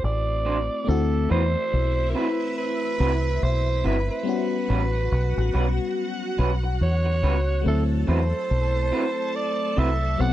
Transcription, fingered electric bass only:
0.04 A1
0.88 D2
1.31 E2
1.74 B1
3.00 C2
3.43 B1
3.85 G1
4.70 A1
5.12 B1
5.37 A1
5.54 B1
6.39 B1
6.81 E2
7.23 C#2
7.66 D2
8.08 E2
8.51 B1
9.78 C2
10.20 B1

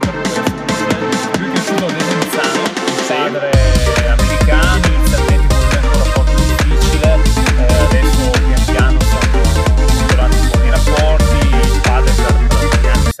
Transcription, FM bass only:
3.75 C2
4.19 G1
4.63 C2
5.07 C2
5.50 C2
5.94 G1
6.38 C2
6.82 C2
7.26 A1
7.69 D#2
8.13 A1
8.57 A1
9.01 A1
9.44 D#2
9.88 A1
10.32 G1
10.76 G1
11.20 D2
11.63 G1
12.07 G1
12.51 G1
12.95 D2

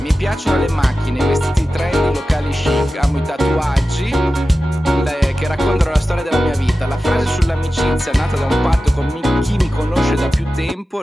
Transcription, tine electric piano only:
0.47 C#4 D#4 G#4 A#4
1.20 C#4 D#4 G#4 A#4
1.41 G#4 A#4
1.93 C#4 D#4 G#4 A#4
2.66 C#4 D#4 G#4 A#4
3.39 C#4 F4 F#4 A#4
4.13 C#4 F4 F#4 A#4
4.35 F#4 A#4
4.87 C#4 F4 F#4 A#4
5.59 C#4 F4 F#4 A#4
6.32 B3 D#4 F#4 A#4
7.05 B3 D#4 F#4 A#4
7.28 F#4 A#4
7.78 B3 D#4 F#4 A#4
8.50 B3 D#4 F#4 A#4
9.23 B3 D#4 F4 G#4
9.96 B3 D#4 F4 G#4
10.18 F4 G#4
10.68 B3 D#4 F4 G#4

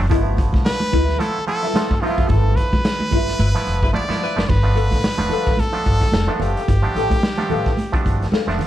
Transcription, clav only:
0.09 F3 A3 B3 E4
1.19 F3 A3 B3 E4
1.47 F3 A3 B3 E4
1.75 F3 A3 B3 F4
2.02 F3 A3 B3 D#4
2.10 E4
3.55 F3 A3 B3 E4
3.93 F3 A3 B3 E4
4.08 F3 A3 B3 E4
4.36 F3 A3 B3 E4
4.63 F3 A3 B3 D4
5.18 F3 A3 B3 D4
5.73 F3 A3 B3 D4
6.28 F3 A3 B3 D4
6.82 F3 A3 B3 D4
7.38 F3 A3 B3 D4
7.92 F3 A3 B3 D4
8.47 F3 A3 B3 D4

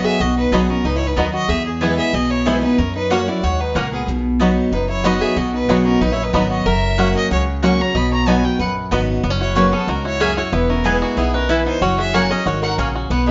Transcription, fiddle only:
0.05 E5
0.21 D#5
0.38 B4
0.53 G#4
0.70 A#4
0.86 B4
0.96 C#5
1.07 B4
1.17 A#4
1.34 D#5
1.49 E5
1.66 G#4
1.81 B4
1.98 E5
2.14 D#5
2.30 C#5
2.46 C5
2.63 B4
2.78 A#4
2.95 B4
3.11 C#5
3.28 D5
3.44 C#5
3.61 B4
3.76 A#4
3.92 G#4
4.72 B4
4.89 C#5
5.05 D#5
5.21 E5
5.37 D#5
5.54 B4
5.69 G#4
5.85 A#4
6.01 B4
6.12 C#5
6.23 B4
6.34 A#4
6.50 D#5
6.67 E5
7.16 D#5
7.32 C#5
7.63 C#6
7.81 A#5
7.96 B5
8.12 A#5
8.28 G#5
8.45 G5
8.60 F#5
9.41 C#5
9.57 B4
9.73 A4
9.89 A#4
10.06 C#5
10.21 E5
10.37 C#5
10.53 B4
10.70 A#4
10.85 G#4
11.02 F#4
11.17 G#4
11.34 A#4
11.50 B4
11.66 C5
11.82 C#5
11.99 E5
12.14 F#5
12.31 D#5
12.47 C#5
12.63 F#5
13.11 F#5

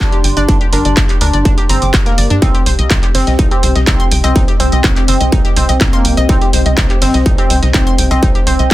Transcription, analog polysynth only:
0.00 D4
0.37 D4
0.73 D4
1.21 D4
1.69 C4
2.06 A#3
2.42 C4
3.15 C4
3.51 C4
3.87 C4
4.24 C4
4.60 C4
5.08 C4
5.57 C4
5.93 A#3
6.29 C4
7.02 C4
7.38 C4
7.74 C4
8.11 C4
8.47 C4

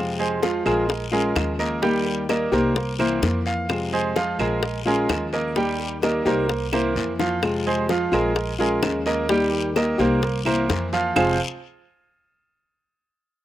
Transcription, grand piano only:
Already playing: F5
0.19 G#3 G#4 C5
0.42 F3 F4 F5
0.65 G#3 G#4 A#4
1.12 G#3 G#4 A#4
1.59 A#3 A#4 D#5
1.82 G3 G4 G5
2.29 A#3 A#4 D#5
2.53 A#3 A#4 C5
2.99 A#3 A#4 C5
3.47 F5
3.93 G#3 G#4 C5
4.16 F3 F4 F5
4.40 G#3 G#4 A#4
4.86 G#3 G#4 A#4
5.33 A#3 A#4 D#5
5.56 G3 G4 G5
6.03 A#3 A#4 D#5
6.27 A#3 A#4 C5
6.73 A#3 A#4 C5
7.19 F3 F4 F5
7.66 G#3 G#4 C5
7.90 F3 F4 F5
8.13 G#3 G#4 A#4
8.60 G#3 G#4 A#4
9.06 A#3 A#4 D#5
9.29 G3 G4 G5
9.76 A#3 A#4 D#5
9.99 A#3 A#4 C5
10.46 A#3 A#4 C5
10.93 F3 F4 F5
11.16 F3 C4 F4 G#4 C5 F5

